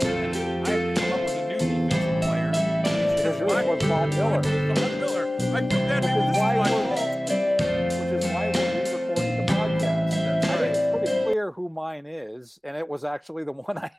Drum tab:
HH |xxxxxx|xxxxxx|xxxxxx|xxxxxx|
SD |---o--|---o--|---o--|---o--|
BD |o-----|o-----|o-o---|o-----|

HH |xxxxxx|xxxxxx|
SD |---o--|---o--|
BD |o-----|o-----|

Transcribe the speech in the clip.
And I have to come up with a new defensive player because, because yours was Von Miller. was Von Miller. I feel bad. Which Maybe is this is my fault. Which is why we're re-recording the podcast. That's right. I think it's pretty clear who mine is, and it was actually the one I